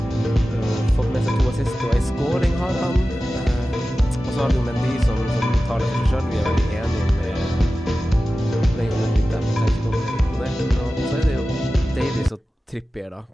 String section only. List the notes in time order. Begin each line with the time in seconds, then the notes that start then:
Already playing: G3 A3 C4
1.66 B4 E5
3.99 B3 A4 D5
6.06 E4 D5
8.13 G3 A3 C4
9.94 B4 E5